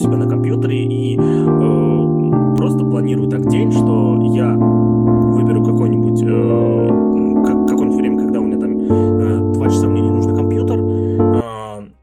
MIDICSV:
0, 0, Header, 1, 2, 480
1, 0, Start_track
1, 0, Tempo, 571429
1, 34, Time_signature, 4, 2, 24, 8
1, 9582, End_track
2, 0, Start_track
2, 0, Title_t, "Tine electric piano"
2, 0, Program_c, 0, 4
2, 0, Control_c, 0, 64, 127
2, 28, Note_on_c, 0, 46, 86
2, 32, Note_on_c, 0, 60, 73
2, 33, Note_on_c, 0, 62, 74
2, 36, Note_on_c, 0, 65, 71
2, 39, Note_on_c, 0, 67, 96
2, 46, Control_c, 0, 64, 0
2, 210, Control_c, 0, 64, 127
2, 926, Note_off_c, 0, 46, 0
2, 928, Note_off_c, 0, 60, 0
2, 929, Note_off_c, 0, 62, 0
2, 930, Note_off_c, 0, 65, 0
2, 931, Note_off_c, 0, 67, 0
2, 986, Note_on_c, 0, 51, 74
2, 989, Note_on_c, 0, 58, 74
2, 991, Note_on_c, 0, 62, 70
2, 993, Note_on_c, 0, 65, 69
2, 996, Note_on_c, 0, 67, 88
2, 1006, Control_c, 0, 64, 0
2, 1174, Control_c, 0, 64, 127
2, 1214, Note_off_c, 0, 51, 0
2, 1215, Note_off_c, 0, 58, 0
2, 1216, Note_off_c, 0, 62, 0
2, 1217, Note_off_c, 0, 65, 0
2, 1219, Note_off_c, 0, 67, 0
2, 1228, Note_on_c, 0, 51, 88
2, 1232, Note_on_c, 0, 58, 76
2, 1234, Note_on_c, 0, 62, 72
2, 1237, Note_on_c, 0, 65, 79
2, 1239, Note_on_c, 0, 67, 91
2, 1902, Note_off_c, 0, 51, 0
2, 1904, Note_off_c, 0, 58, 0
2, 1905, Note_off_c, 0, 62, 0
2, 1906, Note_off_c, 0, 65, 0
2, 1908, Note_off_c, 0, 67, 0
2, 1947, Note_on_c, 0, 48, 87
2, 1949, Note_on_c, 0, 57, 75
2, 1952, Note_on_c, 0, 62, 79
2, 1954, Note_on_c, 0, 63, 73
2, 1956, Note_on_c, 0, 67, 91
2, 1965, Control_c, 0, 64, 0
2, 2131, Control_c, 0, 64, 127
2, 2845, Note_off_c, 0, 48, 0
2, 2846, Note_off_c, 0, 57, 0
2, 2848, Note_off_c, 0, 62, 0
2, 2849, Note_off_c, 0, 63, 0
2, 2850, Note_off_c, 0, 67, 0
2, 2906, Note_on_c, 0, 46, 79
2, 2908, Note_on_c, 0, 57, 72
2, 2910, Note_on_c, 0, 60, 69
2, 2913, Note_on_c, 0, 62, 75
2, 2914, Note_on_c, 0, 65, 88
2, 2926, Control_c, 0, 64, 0
2, 3099, Control_c, 0, 64, 127
2, 3134, Note_off_c, 0, 46, 0
2, 3135, Note_off_c, 0, 57, 0
2, 3136, Note_off_c, 0, 60, 0
2, 3137, Note_off_c, 0, 62, 0
2, 3138, Note_off_c, 0, 65, 0
2, 3146, Note_on_c, 0, 46, 78
2, 3149, Note_on_c, 0, 57, 69
2, 3150, Note_on_c, 0, 60, 72
2, 3154, Note_on_c, 0, 62, 74
2, 3156, Note_on_c, 0, 65, 87
2, 3821, Note_off_c, 0, 46, 0
2, 3823, Note_off_c, 0, 57, 0
2, 3823, Note_off_c, 0, 60, 0
2, 3825, Note_off_c, 0, 62, 0
2, 3826, Note_off_c, 0, 65, 0
2, 3867, Note_on_c, 0, 46, 85
2, 3868, Note_on_c, 0, 57, 80
2, 3871, Note_on_c, 0, 60, 76
2, 3875, Note_on_c, 0, 62, 75
2, 3876, Note_on_c, 0, 65, 88
2, 3883, Control_c, 0, 64, 0
2, 4020, Control_c, 0, 64, 127
2, 4220, Note_off_c, 0, 46, 0
2, 4221, Note_off_c, 0, 57, 0
2, 4222, Note_off_c, 0, 60, 0
2, 4224, Note_off_c, 0, 62, 0
2, 4225, Note_off_c, 0, 65, 0
2, 4256, Note_on_c, 0, 46, 82
2, 4256, Note_on_c, 0, 57, 74
2, 4259, Note_on_c, 0, 60, 77
2, 4262, Note_on_c, 0, 62, 77
2, 4265, Note_on_c, 0, 65, 95
2, 5109, Note_off_c, 0, 46, 0
2, 5109, Note_off_c, 0, 57, 0
2, 5110, Note_off_c, 0, 60, 0
2, 5112, Note_off_c, 0, 62, 0
2, 5114, Note_off_c, 0, 65, 0
2, 5313, Note_on_c, 0, 70, 66
2, 5318, Note_on_c, 0, 62, 53
2, 5458, Note_off_c, 0, 70, 0
2, 5460, Note_off_c, 0, 62, 0
2, 5460, Note_on_c, 0, 74, 73
2, 5466, Note_on_c, 0, 65, 57
2, 5547, Note_off_c, 0, 74, 0
2, 5550, Note_off_c, 0, 65, 0
2, 5552, Note_on_c, 0, 72, 67
2, 5697, Note_off_c, 0, 72, 0
2, 5697, Note_on_c, 0, 70, 58
2, 5703, Note_on_c, 0, 62, 49
2, 5778, Note_off_c, 0, 62, 0
2, 5784, Note_on_c, 0, 57, 81
2, 5787, Note_on_c, 0, 60, 76
2, 5788, Note_on_c, 0, 62, 82
2, 5792, Note_on_c, 0, 66, 89
2, 5806, Control_c, 0, 64, 0
2, 5929, Note_off_c, 0, 70, 0
2, 5947, Control_c, 0, 64, 127
2, 6138, Note_off_c, 0, 57, 0
2, 6140, Note_off_c, 0, 60, 0
2, 6141, Note_off_c, 0, 62, 0
2, 6143, Note_off_c, 0, 66, 0
2, 6179, Note_on_c, 0, 57, 84
2, 6183, Note_on_c, 0, 60, 75
2, 6186, Note_on_c, 0, 62, 79
2, 6192, Note_on_c, 0, 63, 70
2, 6229, Note_off_c, 0, 63, 0
2, 6245, Note_on_c, 0, 66, 91
2, 7031, Note_off_c, 0, 57, 0
2, 7033, Note_off_c, 0, 60, 0
2, 7034, Note_off_c, 0, 62, 0
2, 7063, Note_off_c, 0, 66, 0
2, 7470, Note_on_c, 0, 43, 85
2, 7473, Note_on_c, 0, 58, 78
2, 7475, Note_on_c, 0, 62, 83
2, 7478, Note_on_c, 0, 65, 74
2, 7480, Note_on_c, 0, 69, 92
2, 7483, Control_c, 0, 64, 0
2, 7617, Control_c, 0, 64, 127
2, 8034, Note_off_c, 0, 43, 0
2, 8035, Note_off_c, 0, 58, 0
2, 8036, Note_off_c, 0, 62, 0
2, 8037, Note_off_c, 0, 65, 0
2, 8039, Note_off_c, 0, 69, 0
2, 8105, Note_on_c, 0, 43, 82
2, 8106, Note_on_c, 0, 58, 70
2, 8110, Note_on_c, 0, 62, 73
2, 8111, Note_on_c, 0, 65, 82
2, 8114, Note_on_c, 0, 69, 93
2, 8953, Note_off_c, 0, 43, 0
2, 8954, Note_off_c, 0, 58, 0
2, 8956, Note_off_c, 0, 62, 0
2, 8957, Note_off_c, 0, 65, 0
2, 8958, Note_off_c, 0, 69, 0
2, 9394, Note_on_c, 0, 43, 77
2, 9397, Note_on_c, 0, 58, 81
2, 9400, Note_on_c, 0, 62, 69
2, 9403, Note_on_c, 0, 65, 79
2, 9405, Note_on_c, 0, 69, 90
2, 9582, Note_off_c, 0, 43, 0
2, 9582, Note_off_c, 0, 58, 0
2, 9582, Note_off_c, 0, 62, 0
2, 9582, Note_off_c, 0, 65, 0
2, 9582, Note_off_c, 0, 69, 0
2, 9582, End_track
0, 0, End_of_file